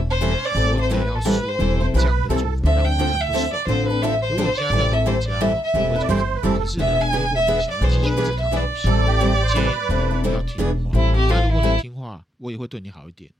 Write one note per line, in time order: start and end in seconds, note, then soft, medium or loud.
0.00 0.34 E1 medium
0.10 0.47 C5 medium
0.21 0.32 E3 medium
0.21 0.32 G3 medium
0.21 0.32 C4 medium
0.21 0.32 E4 medium
0.21 0.32 A4 loud
0.45 0.78 D5 loud
0.55 1.38 A1 medium
0.55 0.76 E3 medium
0.55 0.76 G3 medium
0.55 0.76 C4 medium
0.55 0.76 E4 medium
0.55 0.76 A4 medium
0.77 0.90 C4 soft
0.77 0.90 E4 medium
0.77 0.90 A4 soft
0.77 0.92 C5 medium
0.90 1.01 E3 medium
0.90 1.01 G3 medium
0.90 1.01 C4 medium
0.90 1.01 E4 medium
0.90 1.01 A4 medium
0.90 1.17 B4 medium
1.15 1.27 A4 medium
1.25 1.35 E3 medium
1.25 1.36 G3 medium
1.25 1.36 C4 loud
1.25 1.36 E4 loud
1.25 1.36 A4 loud
1.25 1.50 B4 medium
1.48 1.81 C5 medium
1.59 1.87 E1 medium
1.59 1.79 E3 medium
1.59 1.79 G3 medium
1.59 1.79 C4 medium
1.59 1.79 E4 medium
1.59 1.79 A4 medium
1.80 1.93 C4 soft
1.80 1.93 E4 soft
1.80 1.93 A4 soft
1.80 1.87 C5 medium
1.94 2.23 B1 medium
1.94 2.05 E3 medium
1.94 2.05 G3 medium
1.94 2.05 C4 medium
1.94 2.05 E4 medium
1.94 2.05 A4 medium
1.94 2.27 B4 medium
2.29 2.58 C2 medium
2.29 2.40 E3 medium
2.29 2.40 G3 medium
2.29 2.40 C4 medium
2.29 2.40 E4 medium
2.29 2.54 A4 medium
2.29 2.40 A4 medium
2.63 3.46 D2 medium
2.63 2.84 D3 medium
2.63 2.84 F3 medium
2.63 2.84 C4 medium
2.63 2.84 D4 medium
2.63 2.84 A4 medium
2.63 2.86 E5 medium
2.85 2.99 C4 soft
2.85 2.99 D4 soft
2.85 2.98 A4 soft
2.85 3.22 G5 medium
2.99 3.09 D3 medium
2.99 3.10 F3 medium
2.99 3.09 C4 medium
2.99 3.10 D4 medium
2.99 3.10 A4 medium
3.21 3.53 E5 loud
3.35 3.44 D3 medium
3.35 3.44 F3 medium
3.35 3.44 C4 medium
3.35 3.44 D4 medium
3.35 3.45 A4 medium
3.53 3.66 D5 medium
3.67 4.50 A1 medium
3.67 3.88 D3 medium
3.67 3.88 F3 medium
3.67 3.88 C4 medium
3.67 3.88 D4 medium
3.67 3.88 A4 medium
3.67 3.87 C5 medium
3.88 4.03 C4 soft
3.88 4.02 D4 soft
3.88 4.02 A4 medium
3.88 4.04 B4 medium
4.02 4.14 D3 medium
4.02 4.14 F3 medium
4.02 4.14 C4 medium
4.02 4.14 D4 medium
4.02 4.14 A4 medium
4.02 4.21 E5 medium
4.22 4.59 C5 medium
4.38 4.48 D3 medium
4.38 4.48 F3 medium
4.38 4.48 C4 loud
4.38 4.48 D4 medium
4.38 4.48 A4 loud
4.58 4.95 D5 loud
4.70 5.53 A1 medium
4.70 4.91 E3 medium
4.70 4.92 G3 medium
4.70 4.92 C4 medium
4.70 4.92 E4 medium
4.70 4.92 A4 medium
4.93 5.05 C4 soft
4.93 5.05 E4 soft
4.93 5.05 A4 medium
4.93 5.09 E5 medium
5.06 5.16 E3 medium
5.06 5.17 G3 medium
5.06 5.17 C4 medium
5.06 5.17 E4 medium
5.06 5.17 A4 medium
5.06 5.27 C5 medium
5.28 5.43 D5 medium
5.40 5.51 E3 medium
5.40 5.51 G3 medium
5.40 5.51 C4 medium
5.40 5.51 E4 medium
5.40 5.51 A4 loud
5.40 5.61 E5 medium
5.63 5.94 E5 medium
5.74 6.02 E1 medium
5.74 5.95 E3 medium
5.74 5.95 G3 medium
5.74 5.95 C4 medium
5.74 5.95 E4 medium
5.74 5.94 A4 medium
5.95 6.09 C4 soft
5.95 6.09 E4 soft
5.95 6.09 A4 soft
5.95 6.02 B4 medium
6.01 6.08 D5 medium
6.08 6.38 G1 medium
6.08 6.20 E3 medium
6.08 6.20 G3 medium
6.08 6.21 C4 medium
6.08 6.21 E4 medium
6.08 6.21 A4 medium
6.08 6.37 C5 medium
6.36 6.43 B4 medium
6.43 6.73 F1 medium
6.43 6.55 E3 medium
6.43 6.55 G3 medium
6.43 6.55 C4 medium
6.43 6.55 E4 medium
6.43 6.69 A4 medium
6.43 6.55 A4 medium
6.77 7.61 E1 medium
6.77 6.98 E3 medium
6.77 6.99 B3 medium
6.77 6.99 D4 medium
6.77 6.98 G#4 medium
6.77 7.00 B4 medium
6.77 7.03 E5 medium
7.00 7.12 B3 soft
7.00 7.12 D4 soft
7.00 7.12 G#4 soft
7.00 7.35 G#5 loud
7.13 7.24 E3 medium
7.13 7.24 B3 medium
7.13 7.24 D4 medium
7.13 7.24 G#4 medium
7.13 7.24 B4 medium
7.35 7.67 E5 loud
7.48 7.59 E3 medium
7.48 7.59 B3 medium
7.48 7.59 D4 medium
7.48 7.59 G#4 medium
7.48 7.59 B4 medium
7.71 7.85 D5 medium
7.81 8.65 B1 medium
7.81 8.02 E3 medium
7.81 8.02 B3 medium
7.81 8.02 D4 medium
7.81 8.02 G#4 medium
7.81 8.03 B4 medium
7.81 8.07 C5 medium
8.03 8.16 B3 soft
8.03 8.17 D4 soft
8.03 8.16 G#4 soft
8.03 8.39 B4 medium
8.17 8.28 E3 medium
8.17 8.28 B3 medium
8.17 8.28 D4 medium
8.17 8.28 G#4 medium
8.17 8.28 B4 medium
8.40 8.58 E5 medium
8.53 8.63 E3 medium
8.53 8.63 B3 medium
8.53 8.63 D4 loud
8.53 8.63 G#4 medium
8.53 8.63 B4 medium
8.53 10.61 D5 medium
8.84 9.68 A1 medium
8.84 9.06 E3 medium
8.84 9.06 G3 medium
8.84 9.06 C4 medium
8.84 9.05 E4 medium
8.84 9.05 A4 medium
9.06 9.20 C4 soft
9.06 9.20 E4 medium
9.06 9.43 G4 medium
9.06 9.20 A4 soft
9.20 9.31 E3 medium
9.20 9.31 G3 medium
9.20 9.31 C4 medium
9.20 9.32 E4 medium
9.20 9.31 A4 medium
9.42 9.55 C5 medium
9.55 9.66 E3 medium
9.55 9.66 G3 medium
9.55 9.66 C4 medium
9.55 9.66 E4 medium
9.55 9.67 A4 medium
9.55 10.20 B4 medium
9.89 10.45 E1 medium
9.89 10.10 E3 medium
9.89 10.10 G3 medium
9.89 10.10 C4 medium
9.89 10.10 E4 medium
9.89 10.09 A4 medium
10.11 10.23 C4 soft
10.11 10.24 E4 medium
10.11 10.24 A4 medium
10.24 10.35 E3 medium
10.24 10.35 G3 medium
10.24 10.35 C4 medium
10.24 10.35 E4 medium
10.24 10.36 A4 medium
10.58 10.86 E1 medium
10.58 10.70 E3 medium
10.58 10.70 B3 loud
10.58 10.70 D4 loud
10.58 10.70 G#4 medium
10.58 10.70 B4 medium
10.93 11.76 A1 medium
10.93 11.14 E3 medium
10.93 11.14 G3 medium
10.93 11.14 C4 medium
10.93 11.14 E4 medium
10.93 11.13 A4 medium
11.14 11.28 C4 soft
11.14 11.28 E4 soft
11.14 11.32 G4 medium
11.14 11.27 A4 medium
11.29 11.39 E3 medium
11.29 11.39 G3 medium
11.29 11.39 C4 medium
11.29 11.39 E4 medium
11.29 11.50 F4 medium
11.29 11.40 A4 medium
11.52 11.84 E4 loud
11.63 11.74 E3 medium
11.63 11.74 G3 medium
11.63 11.74 C4 medium
11.63 11.74 E4 medium
11.63 11.74 A4 medium